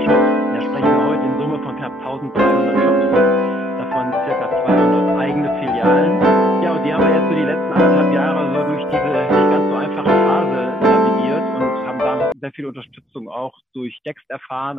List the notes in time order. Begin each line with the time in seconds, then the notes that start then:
0.06 A3 B3 D4 G4 B4
0.14 C4
0.82 A3 C4 D4 G4 A4
2.36 G#3 C4 C#4 F4 C5
2.74 G#3 C4 C#4 F4 C#5
3.12 G3 B3 C4 E4 B4
3.91 E5 A5
4.12 D5 G5
4.30 C5 F#5
4.51 B4 E5
4.68 F#3 B3 D4 E4 G4
4.78 A4
5.08 E5
5.29 F#5
5.46 E5
5.67 G5
5.83 F#3 B3 D4 E4 B4 A5
6.21 G3 B3 C4 E4 A4
6.98 G3 B3 C4 E4 B4
7.76 F#3 C4 D4 E4 B4
8.54 A4 D5
8.93 C5 F#5
9.13 A4 D5
9.29 G3 B3 D4 F#4 A4
10.06 G3 B3 E4 F4 A4
10.81 G3 A3 C4 E4 A4
11.60 G4 C5
12.00 A4 D5
12.20 B4 E5